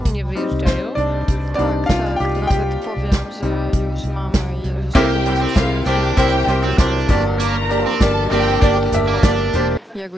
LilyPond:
<<
  \new Staff \with { instrumentName = "Violin section" } { \time 4/4 \key c \dorian \tempo 4 = 98 r1 | r1 | \key c \mixolydian <g' g''>4 <f' f''>8 <g' g''>8 <g' g''>4 r4 | <bes' bes''>4 <a' a''>8 <g' g''>4 r4. | }
  \new Staff \with { instrumentName = "Upright piano" } { \time 4/4 \key c \dorian << { r4 <c' c''>8 <d' d''>4 <d' d''>8 <f' f''>8 <g' g''>8 | <g' g''>2. r4 | \key c \mixolydian <c' e' g' bes' c''>8 <c' e' g' bes' c''>8 <c' e' g' bes' c''>8 <c' e' g' bes' c''>8 <c' e' g' bes' c''>8 <c' e' g' bes' c''>8 <c' e' g' bes' c''>8 <bes d' g' bes' d''>8~ | <bes d' g' bes' d''>8 <bes d' g' bes' d''>8 <bes d' g' bes' d''>8 <bes d' g' bes' d''>8 <bes d' g' bes' d''>8 <bes d' g' bes' e''>8 <bes d' g' bes' d''>8 <bes d' g' bes' c''>8 | } \\ { r8 <g c' ees'>8 r4. <g c' ees'>8 r4 | r4. <g c' ees'>2~ <g c' ees'>8 | c4. r2 g,8~ | g,4 r2. | } >> }
  \new Staff \with { instrumentName = "Overdriven electric guitar" } { \time 4/4 \key c \dorian r1 | r1 | \key c \mixolydian bes16 r8 c'16 r8 d'8 e'16 r8 c'16 d'8. r16 | bes16 r8 c'16 r8 c'8 d'16 r8 bes16 d'8. r16 | }
  \new Staff \with { instrumentName = "Fingered electric bass" } { \clef bass \time 4/4 \key c \dorian c,8 r16 c,8 r16 c,8 c,8 c,8 c,8 c,8 | c,8 r16 c,8 r16 c,8 c,8 c,8 c,8 c,8 | \key c \mixolydian c,4 c,8 c,8 c,8 c,8 c,8 g,,8~ | g,,4 g,,8 g,,8 g,,8 g,,8 g,,8 e,,8 | }
  \new DrumStaff \with { instrumentName = "Drums" } \drummode { \time 4/4 <hh bd>8 hh8 <hh bd sn>8 hh8 <hh bd>8 hh8 <hh bd sn>16 sn16 hh16 hh16 | <hh bd>8 hh8 <hh bd sn>8 hh8 <hh bd>8 hh8 <hh bd sn>8 hh8 | <cymc bd>8 hh8 <hh bd sn>8 hh8 <hh bd>8 hh8 <hh bd sn>8 <hh bd tomfh>8 | hh8 hh8 <hh bd sn>8 hh8 <hh bd>8 <hh tomfh>8 <hh bd sn>16 sn16 <hh tomfh>8 | }
>>